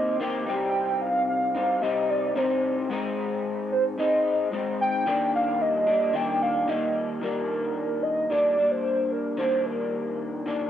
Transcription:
Already playing: clean electric guitar D#3 A#3 C4 G4, soft synth lead D#5
0.20 clean electric guitar D#3 A#3 C4 G4
0.46 clean electric guitar C3 G3 C4 D#4, soft synth lead G5
1.02 soft synth lead F5
1.28 soft synth lead F5
1.55 clean electric guitar G3 C4 D#4
1.82 clean electric guitar C3 G3 C4 D#4, soft synth lead D#5
2.10 soft synth lead D5
2.36 clean electric guitar C3 G3 C4 D#4, soft synth lead C5
2.89 clean electric guitar G#2 G#3 C4 D#4
3.72 soft synth lead C5
3.98 clean electric guitar G#2 G#3 C4 D#4, soft synth lead D#5
4.52 clean electric guitar G#2 G#3 C4 D#4
4.81 soft synth lead G5
5.06 clean electric guitar D#3 G3 A#3 D4
5.35 soft synth lead F5
5.62 soft synth lead D#5
5.87 clean electric guitar G3 A#3 D4
6.13 clean electric guitar D#3 G3 A#3 D4, soft synth lead G5
6.42 soft synth lead F5
6.68 clean electric guitar D#3 G3 A#3, soft synth lead D#5
7.21 clean electric guitar D#3 G3 A#3, soft synth lead A#4
7.25 clean electric guitar D4
8.03 soft synth lead D#5
8.30 clean electric guitar D#3 G3 A#3 D4, soft synth lead D5
8.57 clean electric guitar G3 A#3 D4
8.71 soft synth lead C5
9.12 soft synth lead A#4
9.37 clean electric guitar D#3 G3 A#3, soft synth lead C5
9.41 clean electric guitar D4
9.66 soft synth lead A#4
10.46 clean electric guitar D#3 G3 A#3 D4

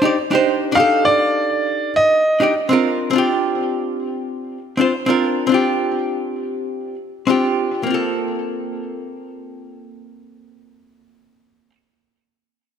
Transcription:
Already playing: grand piano C5
0.02 hollow-body jazz guitar D4 D#4 G4 D5
0.31 hollow-body jazz guitar D4 D#4 G4 C5
0.72 hollow-body jazz guitar D4 D#4, grand piano F5
0.77 hollow-body jazz guitar G4 A4
1.05 grand piano D5
1.96 grand piano D#5
2.40 hollow-body jazz guitar D4 D#4 G4 D5
2.69 hollow-body jazz guitar C4 D4 F4 A#4
3.11 hollow-body jazz guitar C4 D4
3.16 hollow-body jazz guitar F4 G4
4.77 hollow-body jazz guitar C4 D4 F4 C5
5.06 hollow-body jazz guitar C4 D4 F4 A#4
5.47 hollow-body jazz guitar C4 D4
5.52 hollow-body jazz guitar F4 G4
7.27 hollow-body jazz guitar C4 D4 F4 G4
7.83 hollow-body jazz guitar A#3 C4
7.90 hollow-body jazz guitar F4 A4

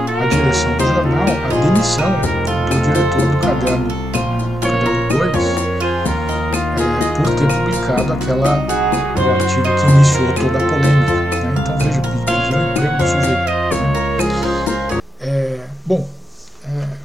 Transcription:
Already playing: grand piano A#2
0.07 cuban tres F#4, violin section F#4, trumpet A#4
0.31 grand piano D#2, nylon-string guitar F#3 A#3 C#4 G#4, cuban tres C#4, high bongo, low bongo, claves, maracas
0.56 high bongo, maracas
0.79 nylon-string guitar D#3 G3 D#4 F4, cuban tres D#4, violin section G4, trumpet C5, high bongo, maracas
1.03 nylon-string guitar G3 D#4 F4, violin section G4, trumpet A#4, high bongo
1.27 nylon-string guitar D#3 G3 D#4 F4, cuban tres G4, high bongo, claves, maracas
1.50 grand piano A#1, nylon-string guitar G3 D#4 F4, cuban tres D#4, violin section F4, trumpet G#4, high bongo, maracas
1.75 muted nylon-string guitar stroke, high bongo, maracas
1.98 violin section D#4, trumpet G4, cuban tres A#4, claves
2.22 grand piano F1, nylon-string guitar D#3 G3 D#4 F4, violin section G4, trumpet A#4, high bongo, low bongo, maracas
2.47 cuban tres F4, violin section F4, trumpet A4, high bongo, maracas
2.70 nylon-string guitar C3 F3 A3 C4 F4, high bongo, claves, maracas
2.94 nylon-string guitar F3 A3 C4 F4, cuban tres C5, high bongo, maracas
3.18 nylon-string guitar F3 A3 C4 F4, high bongo, maracas
3.42 grand piano C2, nylon-string guitar F3 A3 C4 F4, cuban tres F4, high bongo, maracas
3.67 muted nylon-string guitar stroke, high bongo, claves, maracas
3.90 cuban tres A4
4.14 grand piano A#1, nylon-string guitar F3 A3 C4, cuban tres F4, high bongo, low bongo, claves, maracas
4.18 nylon-string guitar F4
4.39 high bongo, maracas
4.62 nylon-string guitar F3 A#3 C#4 F4, cuban tres F4, violin section A#4, trumpet C#5, high bongo, maracas
4.86 nylon-string guitar A#3 C#4 F4, cuban tres A#4, high bongo
5.09 nylon-string guitar F3 A#3 C#4, violin section A#4, trumpet D#5, high bongo, claves, maracas
5.34 grand piano F2, nylon-string guitar A#3 C#4 F4, violin section A#4, cuban tres C#5, trumpet C#5, high bongo, maracas
5.57 muted nylon-string guitar stroke, high bongo, maracas
5.80 cuban tres F4, violin section G#4, trumpet C5, claves
6.04 grand piano D#2, nylon-string guitar F3 A#3 C#4 F4, violin section F4, trumpet A#4, high bongo, low bongo, maracas
6.29 cuban tres D#5, high bongo, maracas
6.51 nylon-string guitar D#3 A#3 D#4 F4, violin section A#3, trumpet F4, high bongo, claves, maracas
6.76 nylon-string guitar A#3 D#4 F4, violin section F4, trumpet G#4, cuban tres A#4, high bongo, maracas
7.01 nylon-string guitar D#3 A#3 F4, cuban tres D#5, high bongo, maracas
7.25 grand piano A#1, nylon-string guitar A#3 D#4 F4, violin section F4, cuban tres A#4, trumpet A#4, high bongo, maracas
7.50 muted nylon-string guitar stroke, high bongo, claves, maracas
7.71 grand piano A#1, cuban tres F5, maracas
7.96 grand piano C2, nylon-string guitar D#3 A#3 D#4 F4, high bongo, low bongo, claves, maracas
8.21 cuban tres F#4, high bongo, maracas
8.44 nylon-string guitar C4 D#4 F#4, cuban tres D#4, high bongo, maracas
8.68 violin section D#4, nylon-string guitar D#4 F#4, cuban tres F#4, trumpet G#4, high bongo, maracas
8.92 nylon-string guitar C4 D#4 F#4, high bongo, claves, maracas
9.15 grand piano F#2, nylon-string guitar D#4 F#4, violin section F#4, cuban tres C5, trumpet C5, high bongo, maracas
9.39 muted nylon-string guitar stroke, high bongo, maracas
9.64 cuban tres D#4, violin section F#4, trumpet C5, claves
9.88 grand piano F2, nylon-string guitar C4 D#4 F#4, high bongo, low bongo, maracas
10.12 violin section F#4, trumpet A#4, cuban tres C5, high bongo, maracas
10.36 nylon-string guitar C3 F3 A3 C4 F4, violin section F4, trumpet A4, high bongo, claves, maracas
10.59 nylon-string guitar F3 A3 C4 F4, cuban tres A4, high bongo
10.83 nylon-string guitar F3 A3 C4 F4, cuban tres C5, high bongo, maracas
11.07 grand piano F2, nylon-string guitar F3 A3 C4 F4, cuban tres A4, high bongo, maracas
11.32 muted nylon-string guitar stroke, high bongo, claves, maracas
11.56 grand piano C2, cuban tres F5
11.80 grand piano A#1, nylon-string guitar F3 A3 C4 F4, high bongo, low bongo, claves, maracas
12.04 cuban tres A#4, high bongo, maracas
12.27 nylon-string guitar F3 A#3 C#4 F4 C5, cuban tres F4, violin section C#5, trumpet F5, high bongo, maracas
12.51 nylon-string guitar A#3 C#4 F4 C5, cuban tres A#4, violin section C#5, trumpet F5, high bongo
12.76 nylon-string guitar A#3 C#4 F4 C5, violin section C#5, trumpet F#5, high bongo, claves, maracas
12.99 grand piano F2, nylon-string guitar A#3 C#4 F4 C5, cuban tres C#5, violin section C#5, trumpet F5, high bongo, maracas
13.23 muted nylon-string guitar stroke, high bongo, maracas
13.47 cuban tres F4, violin section C5, trumpet D#5, claves
13.70 grand piano C#2, nylon-string guitar A#3 C#4 F4, violin section A#4, trumpet C#5, high bongo, low bongo, maracas
13.95 cuban tres A#4, high bongo, maracas
14.18 nylon-string guitar C#3 F3 G#3 C#4 F4 A#4, violin section F4, trumpet G#4, high bongo, claves, maracas
14.42 nylon-string guitar F3 G#3 C#4 F4 A#4, cuban tres G#4, violin section G#4, trumpet C5, high bongo
14.66 nylon-string guitar G#3 C#4 F4 A#4, violin section G#4, cuban tres A#4, trumpet C5, high bongo, maracas
14.89 grand piano G#1, nylon-string guitar F3 G#3 C#4 F4 A#4, cuban tres G#4, trumpet C#5, high bongo, maracas
14.94 violin section A#4

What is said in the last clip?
a direção do jornal a demissão do diretor do caderno, é, caderno 2, é, por ter publicado aquela, o artigo que iniciou toda a polêmica. Né? Então veja, pediram o emprego do sujeito. Né? É, bom,